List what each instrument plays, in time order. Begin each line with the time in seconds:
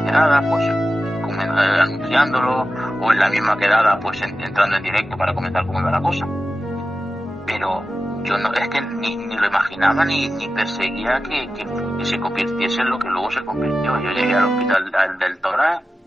Already playing: tuba A1, french horn section A3 C#4, trombone section E4, trumpet section E5
0.39 trombone section E4, trumpet section E5
1.02 trombone section C#4, trumpet section C#5
1.33 french horn section A3 C#4, trombone section E4, trumpet section E5
1.97 tuba B1, french horn section F#3 D#4, trombone section D#4, trumpet section D#5
2.29 trombone section A#3, trumpet section A#4
2.61 french horn section F#3 D#4, trombone section B3, trumpet section B4
3.26 french horn section F#3 D#4, trombone section B3, trumpet section B4
3.59 french horn section G#3, trombone section B3, trumpet section B4
3.76 trombone section G#3, trumpet section G#4
3.92 tuba F#1, timpani F#2, trombone section F#3, french horn section A#3 C#4, trumpet section F#4
4.00 timpani F#2
4.08 timpani F#2
4.17 timpani F#2
4.25 timpani F#2
4.33 timpani F#2
4.41 timpani F#2
4.48 timpani F#2
4.57 timpani F#2
4.61 timpani F#2, french horn section C#4
4.73 timpani F#2
4.81 timpani F#2
4.89 timpani F#2
4.95 timpani F#2, french horn section G#3
5.05 timpani F#2
5.12 timpani F#2
5.21 timpani F#2
5.28 timpani F#2, french horn section A#3
5.37 timpani F#2
5.44 timpani F#2
5.52 timpani F#2
5.60 timpani F#2
5.68 timpani F#2
5.77 timpani F#2
5.85 timpani F#2
5.96 tuba F#1, timpani F#2, trombone section C#4, french horn section C#4 A#4, trumpet section C#5
6.61 trombone section A#3, trumpet section A#4
7.25 trombone section G#3, trumpet section G#4
7.45 trombone section F#3, trumpet section F#4
7.67 trombone section G#3, trumpet section G#4
7.87 tuba F#1, trombone section A#3, french horn section C#4 A#4, trumpet section A#4
8.51 trombone section A#3, trumpet section A#4
9.77 tuba F#1, french horn section C#4 A#4, trombone section C#4, trumpet section C#5
10.40 trombone section A#3, trumpet section A#4
11.03 trombone section G#3, trumpet section G#4
11.24 trombone section F#3, trumpet section F#4
11.45 trombone section G#3, trumpet section G#4
11.64 tuba F#1, trombone section A#3, french horn section C#4 A#4, trumpet section A#4
12.28 trombone section A#3, trumpet section A#4
13.53 tuba D2, trombone section D4, french horn section F#4 A4, trumpet section D5
14.15 trombone section B3, trumpet section B4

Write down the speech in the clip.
quedada, pues anunciándolo o en la misma quedada pues entrando en directo para comentar cómo iba la cosa. Pero yo no, es que ni, ni lo imaginaba ni, ni perseguía que, que, se convirtiese en lo que luego se convirtió. Yo llegué al hospital del Torá